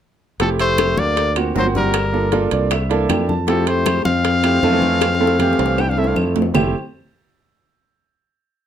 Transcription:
0.40 F1 F3 A3 C4 E4 G4 A4, high bongo, high conga, high timbale
0.59 A3 C5, high conga, high timbale
0.78 high bongo, high conga, high timbale, claves
0.97 D2 A#3 D5, high bongo, high conga
1.17 high bongo, high conga, high timbale
1.35 A#3 C4 F4 F#4, high bongo, high conga, high timbale, claves
1.55 G1 F#3 A#3 C4 F4 F#4 C5, high bongo, low bongo, high conga, low timbale
1.64 A#3 C4 F4 F#4
1.75 G3 A#4, high bongo, high conga
1.94 high bongo, high conga, high timbale, claves
2.12 A#3 D4 F4 A4, high conga
2.32 A#3 D4 F4 A4, high bongo, high conga, high timbale
2.51 C2 D5, high bongo, high conga, high timbale
2.71 E5, high bongo, high conga, high timbale, claves
2.89 A#3 D4 E4 A4 F5, high bongo, high conga, high timbale
3.09 F2 G5, high bongo, low bongo, high conga, high timbale, low timbale, claves
3.29 A5, high bongo, high conga
3.47 F3 A3 C4 E4 G4 A4, high bongo, high conga, high timbale
3.67 A3 C5, high conga, high timbale
3.86 high bongo, high conga, high timbale, claves
4.05 F2 C4 F5, high bongo, high conga
4.25 high bongo, high conga, high timbale
4.43 A3 C4 E4 G4, high bongo, high conga, high timbale, claves
4.63 F2 A3 C4 E4 A4, high bongo, low bongo, high conga
4.71 E3 A3 C4 A4
4.82 high bongo, high conga
5.01 high bongo, high conga, high timbale, claves
5.15 high bongo
5.19 A3 C4 E4 A4, high conga
5.27 high bongo
5.39 E3 A3 C4 G4, high conga, high timbale
5.53 high bongo
5.59 C2, high conga, high timbale
5.66 low bongo
5.78 E4 G5, low bongo, high conga, high timbale, claves
5.88 D4 F5, low bongo
5.97 A3 C4 E4 A4 E5, high conga
6.04 D4 F5, low bongo
6.16 F2, low bongo, high conga, claves
6.36 high conga, low timbale
6.42 low bongo
6.54 F1 A3 C4 E4 G4, low bongo, low conga, low timbale, claves

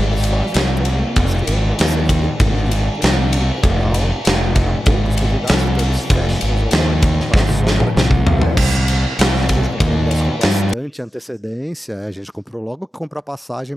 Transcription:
Already playing: G#1
0.24 ride
0.54 C2, snare, ride
0.85 ride
1.16 F1, kick, ride
1.47 G#1, ride
1.79 D#2, snare, ride
2.09 kick, ride
2.40 G#1, kick, ride
2.71 ride
3.02 C2, snare, ride
3.33 ride
3.63 F1, kick, ride
3.94 ride
4.25 F1, snare, ride
4.56 kick, ride
4.86 G#1, kick, ride
5.17 ride
5.47 C2, snare, ride
5.79 ride
6.10 F1, kick, ride
6.41 G#1, ride
6.71 D#2, snare, ride
7.02 kick, ride
7.20 snare
7.34 G#1, kick, snare
7.49 high tom
7.67 snare
7.80 mid tom
7.96 C2, snare
8.11 kick
8.27 floor tom
8.42 floor tom
8.57 C2, kick, crash
8.88 ride
9.19 C2, snare, ride
9.37 snare
9.49 kick, ride
9.80 D#2, kick, ride
10.11 ride
10.41 G2, snare, ride

